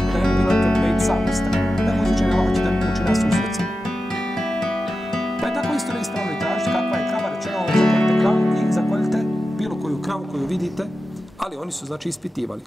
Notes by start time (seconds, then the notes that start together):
Already playing: F#1 F#2 A3
0.00 F#4
0.24 C#4
0.49 F#1 A3
0.75 C#4
1.00 A3
1.26 E1 C#4
1.52 F#1 F#2
1.78 A3
2.03 F#1 F#4
2.31 C#4
2.55 F#1 A3
2.81 C#4
3.06 A1 A3
3.32 G1 G3
3.59 G3
3.85 B3
4.10 G4
4.37 E4
4.62 B3
4.88 E4
5.13 B3
5.39 E4
5.63 G3
5.90 B3
6.16 G4
6.41 E4
6.66 B3
6.93 E4
7.19 B3
7.45 E4
7.68 D3 F#3
7.73 A3 D4
7.78 F#4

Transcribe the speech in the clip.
Da ne bi bilo, eto, mejit sam ustane. Nego uzvičan Allah hoće da uči nas uzrocima. Pa je tako isto neispravno i tražiti kakva je krava, rečeno ovo je zakoljite kravu i zakoljite bilo koju kravu koju vidite, ali oni su znači ispitivali.